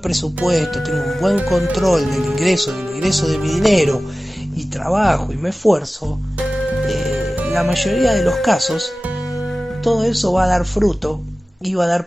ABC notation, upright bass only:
X:1
M:9/8
L:1/8
Q:3/8=60
K:none
V:1 name="Upright bass" clef=bass
G,,,2 G,,,2 G,,,2 G,,, z2 | G,,,2 G,,,2 G,,,2 G,,, z2 | G,,,2 G,,,2 G,,,2 G,,, z2 | G,,,2 G,,,2 G,,,2 G,,, z2 |]